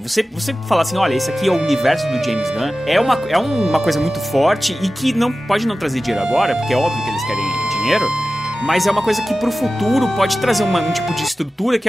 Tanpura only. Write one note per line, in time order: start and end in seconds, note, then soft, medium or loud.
0.33 3.42 A2 soft
1.11 1.89 D3 medium
1.89 4.19 D3 soft
2.66 5.76 D2 medium
3.43 6.54 A2 soft
4.19 4.99 D3 soft
4.99 7.29 D3 soft
5.76 8.85 D2 medium
6.54 9.62 A2 medium
7.29 8.07 D3 medium
8.07 10.41 D3 soft
8.86 11.28 D2 medium
9.62 11.28 A2 medium
10.41 11.18 D3 medium
11.18 11.28 D3 medium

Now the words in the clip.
Você, você falar assim, olha, esse aqui é o universo do James Gunn, é uma, é uma coisa muito forte e que não pode não trazer dinheiro agora, porque é óbvio que eles querem dinheiro, mas é uma coisa que pro futuro pode trazer uma- um tipo de estrutura que